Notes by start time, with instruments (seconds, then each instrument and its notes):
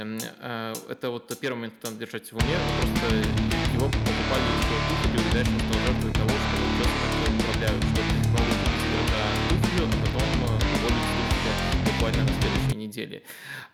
0.20 closed hi-hat
0.75 closed hi-hat
1.31 closed hi-hat
1.85 closed hi-hat
2.40 fingered electric bass D1, distorted electric guitar D2 A2 D3, kick, ride
2.68 ride
2.82 fingered electric bass D1, distorted electric guitar D2 A2, kick
2.95 fingered electric bass A#1, distorted electric guitar A#2 F3, snare, ride
3.10 fingered electric bass D1, distorted electric guitar D2 A2, kick
3.23 fingered electric bass D1, distorted electric guitar D2 A2, kick, ride
3.38 fingered electric bass D1, distorted electric guitar D2 A2, kick
3.51 fingered electric bass A1, distorted electric guitar A2 E3, kick, ride
3.65 fingered electric bass D1, distorted electric guitar D2 A2, kick
3.80 ride
3.93 fingered electric bass D1, distorted electric guitar D2 A2, kick
4.06 fingered electric bass D1, distorted electric guitar D2 A2 D3, snare, ride
4.34 ride
4.61 fingered electric bass D1, distorted electric guitar D2 A2 D3, kick, ride
4.90 ride
5.04 fingered electric bass D1, distorted electric guitar D2 A2, kick
5.17 fingered electric bass A#1, distorted electric guitar A#2 F3, snare, ride
5.31 fingered electric bass D1, distorted electric guitar D2 A2, kick
5.45 fingered electric bass D1, distorted electric guitar D2 A2, kick, ride
5.59 fingered electric bass D1, distorted electric guitar D2 A2, kick
5.73 fingered electric bass A1, distorted electric guitar A2 E3, kick, ride
5.87 fingered electric bass D1, distorted electric guitar D2 A2, kick
6.01 ride
6.15 fingered electric bass D1, distorted electric guitar D2 A2, kick
6.28 fingered electric bass D1, distorted electric guitar D2 A2 D3, snare, ride
6.56 ride
6.83 fingered electric bass D1, distorted electric guitar D2 A2 D3, kick, crash
7.12 ride
7.26 fingered electric bass D1, distorted electric guitar D2 A2, kick
7.40 fingered electric bass A#1, distorted electric guitar A#2 F3, snare, ride
7.54 fingered electric bass D1, distorted electric guitar D2 A2, kick
7.67 fingered electric bass D1, distorted electric guitar D2 A2, kick, ride
7.82 fingered electric bass D1, distorted electric guitar D2 A2, kick
7.95 fingered electric bass A1, distorted electric guitar A2 E3, kick, ride
8.10 fingered electric bass D1, distorted electric guitar D2 A2, kick
8.23 ride
8.38 fingered electric bass G1, distorted electric guitar G2 D3 G3, kick
8.51 snare, ride
8.66 fingered electric bass D#1, distorted electric guitar D#2 A#2 D#3, kick
8.80 ride
9.07 fingered electric bass D1, distorted electric guitar D2 A2 D3, kick, ride
9.36 ride
9.50 fingered electric bass D1, distorted electric guitar D2 A2, kick
9.62 fingered electric bass A#1, distorted electric guitar A#2 F3, snare, ride
9.77 fingered electric bass D1, distorted electric guitar D2 A2, kick
9.92 fingered electric bass D1, distorted electric guitar D2 A2, kick, ride
10.05 fingered electric bass D1, distorted electric guitar D2 A2, kick
10.19 fingered electric bass A1, distorted electric guitar A2 E3, kick, ride
10.33 fingered electric bass D1, distorted electric guitar D2 A2, kick
10.47 ride
10.59 fingered electric bass G1, distorted electric guitar G2 D3 G3, kick
10.75 snare, ride
10.88 fingered electric bass D#1, distorted electric guitar D#2 A#2 D#3, kick
11.03 ride
11.30 fingered electric bass F1, distorted electric guitar F2 C3 F3, kick, crash
11.58 ride
11.71 fingered electric bass F1, distorted electric guitar F2 C3, kick
11.86 fingered electric bass C2, distorted electric guitar C3 G3, snare, ride
12.00 fingered electric bass F1, distorted electric guitar F2 C3, kick
12.13 fingered electric bass F1, distorted electric guitar F2 C3, kick, ride
12.28 fingered electric bass F1, distorted electric guitar F2 C3, kick
12.42 fingered electric bass C2, distorted electric guitar C3 G3, kick, ride
12.55 fingered electric bass F1, distorted electric guitar F2 C3, kick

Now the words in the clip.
Это вот первый момент, надо держать в уме, но просто его покупали еще Тухелю, и дальше он стал жертвой того, что вот Челси так управляют, что могут купить игрока Тухелю, а потом уволить Тухеля буквально на следующей неделе.